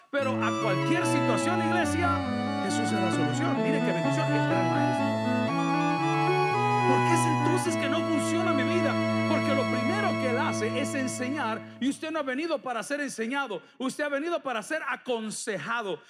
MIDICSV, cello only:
0, 0, Header, 1, 2, 480
1, 0, Start_track
1, 0, Key_signature, 3, "major"
1, 0, Tempo, 826446
1, 117, Time_signature, 4, 2, 24, 8
1, 1560, Tempo, 906344
1, 2520, Tempo, 985222
1, 3000, Tempo, 1060071
1, 3480, Tempo, 1145038
1, 3960, Tempo, 1190476
1, 6180, End_track
2, 0, Start_track
2, 0, Title_t, "Cello"
2, 0, Program_c, 0, 42
2, 116, Note_on_c, 0, 45, 54
2, 334, Note_off_c, 0, 45, 0
2, 355, Note_on_c, 0, 49, 56
2, 584, Note_off_c, 0, 49, 0
2, 587, Note_on_c, 0, 47, 56
2, 821, Note_off_c, 0, 47, 0
2, 827, Note_on_c, 0, 45, 53
2, 1063, Note_off_c, 0, 45, 0
2, 1067, Note_on_c, 0, 42, 55
2, 1306, Note_off_c, 0, 42, 0
2, 1310, Note_on_c, 0, 44, 52
2, 1554, Note_off_c, 0, 44, 0
2, 1558, Note_on_c, 0, 45, 55
2, 1795, Note_on_c, 0, 47, 60
2, 1803, Note_off_c, 0, 45, 0
2, 2028, Note_off_c, 0, 47, 0
2, 2031, Note_on_c, 0, 52, 59
2, 2273, Note_on_c, 0, 49, 62
2, 2281, Note_off_c, 0, 52, 0
2, 2523, Note_on_c, 0, 47, 57
2, 2530, Note_off_c, 0, 49, 0
2, 2753, Note_off_c, 0, 47, 0
2, 2756, Note_on_c, 0, 45, 61
2, 3003, Note_on_c, 0, 52, 63
2, 3010, Note_off_c, 0, 45, 0
2, 3238, Note_off_c, 0, 52, 0
2, 3240, Note_on_c, 0, 50, 60
2, 3478, Note_off_c, 0, 50, 0
2, 3484, Note_on_c, 0, 47, 67
2, 3954, Note_off_c, 0, 47, 0
2, 3964, Note_on_c, 0, 45, 56
2, 5501, Note_off_c, 0, 45, 0
2, 6180, End_track
0, 0, End_of_file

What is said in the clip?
pero a cualquier situación, iglesia, Jesús es la solución. Mire qué bendición, el gran maestro. ¿Por qué es entonces que no funciona mi vida? Porque lo primero que Él hace es enseñar y usted no ha venido para ser enseñado, usted ha venido para ser aconsejado.